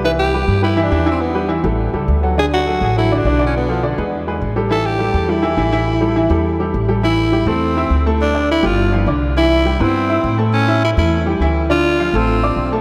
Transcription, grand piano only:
\new Staff \with { instrumentName = "Grand piano" } { \time 4/4 \key a \minor \tempo 4 = 206 <e e' e''>4 <g g' b'>4 <g g' b'>8 <e e' e''>8 <e e' e''>8 <e e' e''>8~ | <e e' e''>8 <g g' b'>8 <e e' e''>8 <g g' a'>4 <g g' a'>4 <fis fis' a'>8 | <d d' d''>4 <fis fis' a'>4 <fis fis' a'>8 <d d' d''>8 <d d' d''>8 <d d' d''>8~ | <d d' d''>8 <f f' a'>8 <d d' d''>8 <gis gis' b'>4 <gis gis' b'>4 <g g' a'>8 |
<e e' e''>4 <g g' a'>4 <g g' a'>8 <e e' e''>8 <e e' e''>8 <e e' e''>8~ | <e e' e''>8 <g g' a'>8 <e e' e''>8 <g g' a'>4 <g g' a'>4 <g g' a'>8 | <e e' e''>4 <g g' g''>8 <a a' a''>4 <e' e'' e'''>4 <a a' a''>8~ | <a a' a''>8 <d' d'' d'''>4 <g g' g''>4 <f f' f''>8 <d d' d''>4 |
<e e' e''>4 <g g' g''>8 <b b' b''>4 <e' e'' e'''>4 <a a' a''>8~ | <a a' a''>8 <e' e'' e'''>4 <a a' a''>4 <g g' g''>8 <e e' e''>4 | <d d' d''>4 <f f' f''>8 <a a' a''>4 <d' d'' d'''>4 <a a' a''>8 | }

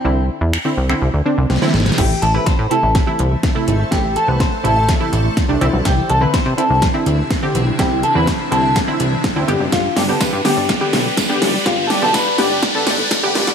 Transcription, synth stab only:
\new Staff \with { instrumentName = "Synth stab" } { \time 4/4 \key c \major \tempo 4 = 124 <d c' e'>8. r8 <d c' e'>16 r16 <d c' e'>8 r16 <d c' d'>8 r16 <d c' e'>8 r16 | <c a e'>8 r16 <c a e'>8 r16 <c a e'>8 r16 <c a e'>8 r8 <c a e'>8 r16 | <c a e'>8 r16 <c a b>8 r16 <c a e'>8 r16 <c a e'>8 r8 <c a d'>16 <d c' e'>8~ | <d c' e'>8 r16 <d c' e'>8 r16 <d c' e'>8 r16 <d c' e'>8 r8 <d c' g'>8 r16 |
<d c' e'>8 r16 <d c' e'>8 r16 <d c' e'>8 r16 <d c' e'>8 r8 <d c' e'>16 <d b g'>8~ | <d b g'>8 r16 <d b g'>8 r16 <d b g'>8 r16 <d b g'>8 r8 <d b g'>8 r16 | <d b g'>8 r16 <d b g'>8 r16 <d b g'>8 r16 <d b a'>8 r8 <d b g'>8 r16 | }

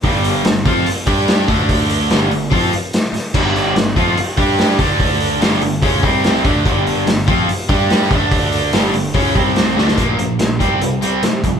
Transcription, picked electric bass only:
\new Staff \with { instrumentName = "Picked electric bass" } { \clef bass \time 4/4 \key d \dorian \tempo 4 = 145 g,,4 g,,8 f,8 r8 g,4 d,8~ | d,4 g,,8 g,,8 f,8 r4. | g,,4 g,,8 f,8 r8 g,4 d,8~ | d,4 g,,8 g,,8 cis,8 c,4 d,8 |
g,,4 g,,8 f,8 r8 g,4 d,8~ | d,4 g,,8 g,,8 cis,8 c,4 d,8 | bes,,8 bes,,8 bes,,8 c,8 c,8 c,8 c8 f,8 | }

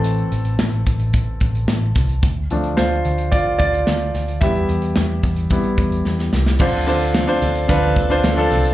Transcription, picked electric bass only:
\new Staff \with { instrumentName = "Picked electric bass" } { \clef bass \time 4/4 \key d \dorian \tempo 4 = 110 a,,8 a,,8 a,,8 a,,8. r16 a,,8 a,,8 c,8 | d,8 d,8 d,8 d,8. r16 d,8 d,8 d,8 | e,8 e,8 e,8 e,8. r16 e,8 e,8 c,8 | d,4~ d,16 r16 d,8 d,8 d,8 d,8 c,8 | }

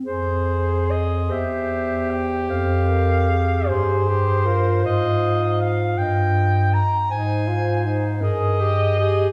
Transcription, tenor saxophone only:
\new Staff \with { instrumentName = "Tenor saxophone" } { \time 6/8 \key f \minor \tempo 4. = 51 aes'4. g'4.~ | g'4. aes'8 g'8 f'8~ | f'2~ f'8 r8 | ees'8 f'8 ees'8 aes'8 g'8 aes'8 | }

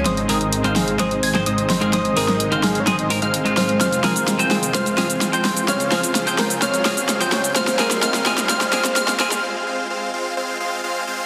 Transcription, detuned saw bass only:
\new Staff \with { instrumentName = "Detuned saw bass" } { \clef bass \time 4/4 \key aes \major \tempo 4 = 128 aes,,8 aes,,8. aes,,8. r8 aes,,8 aes,,8. aes,,16 | aes,,8 aes,,8. aes,,8. aes,,8. aes,,8. aes,8 | f,,8 f,,8. f,,8. f,,8 f,,8. f,,8. | des,8 des,8. des,8. des,8 des,8. des,8. |
aes,,8 aes,,8 aes,,8 aes,,8 aes,,8 aes,,8 aes,,8 aes,,8 | r1 | }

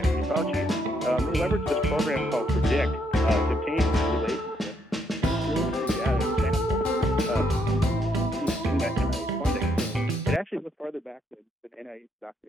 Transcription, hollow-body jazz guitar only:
\new Staff \with { instrumentName = "Hollow-body jazz guitar" } { \time 4/4 \key a \dorian \tempo 4 = 92 <e' fis' c''>16 r8 <e' fis' d''>16 r8 <e' fis' c''>16 r8. <e' fis' d''>16 r8 <e' fis' c''>16 r8 | <e' fis' d''>8 r16 <e' fis' c''>16 <e' fis' c''>8 r16 <e' fis' d''>16 <e' fis' d''>8 r4. | <c' g' b'>16 r8 <c' g' c''>16 r8 <c' g' b'>16 r8. <c' g' c''>16 r8 <c' g' b'>16 r8 | <c' g' c''>16 r8 <c' g' b'>16 r8 <c' g' c''>16 r8. <c' g' b'>16 <c' g' b'>16 r8. <c' g' b'>16 | }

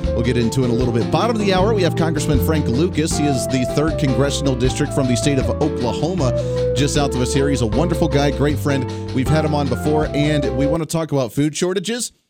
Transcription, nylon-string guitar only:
\new Staff \with { instrumentName = "Nylon-string guitar" } { \time 4/4 \key f \major \tempo 4 = 156 << { <f c' e'>4. <f c' e'>4 <f c' e'>4 <e a d'>8~ | <e a d'>4. <e a d'>4 <e a d'>4. | <a e' g'>4 r8 <a e' g'>4 <a e' g'>4 <g des' e'>8~ | <g des' e'>4. <g cis' e'>4 <g cis' e'>4. |
<f b e'>4. <f b e'>4. <f b e'>8 r8 | <bes e' a'>8 r8 <bes e' a'>4 r8 <bes e' a'>4. | <a e' g'>4. <a e' g'>4. <a e' g'>4 | } \\ { d2 a,2 | bes,2 f,2 | f2 c2 | a,2 e2 |
b,2 b,2 | c2 g,2 | f2 c2 | } >> }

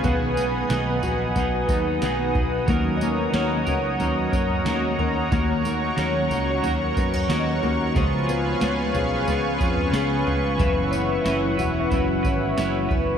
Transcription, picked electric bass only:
\new Staff \with { instrumentName = "Picked electric bass" } { \clef bass \time 4/4 \key dis \phrygian \tempo 4 = 91 b,,4 b,,8 ais,,8 b,,8 dis,8 b,,8 b,,8 | dis,4 dis,8 cis,8 dis,8 fis,8 dis,8 dis,8 | dis,4 dis,8 cis,8 dis,8 fis,8 dis,8 dis,8 | cis,4 cis,8 b,,8 cis,8 eis,8 cis,8 cis,8 |
fis,,4 fis,,8 e,,8 fis,,8 gis,,8 fis,,8 fis,,8 | }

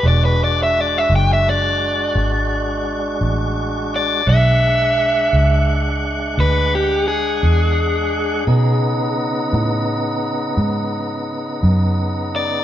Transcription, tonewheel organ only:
\new Staff \with { instrumentName = "Tonewheel organ" } { \time 12/8 \key e \mixolydian \tempo 4. = 57 <gis d' fis'>1. | <gis d' fis''>1. | <cis b dis'>1. | }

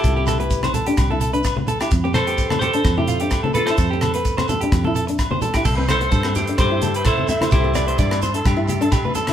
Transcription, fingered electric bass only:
\new Staff \with { instrumentName = "Fingered electric bass" } { \clef bass \time 4/4 \key c \major \tempo 4 = 128 c,2 c,2 | f,2 f,2 | f,2 f,2 | c,4 g,4 g,2 |
c,4 g,4 g,2 | }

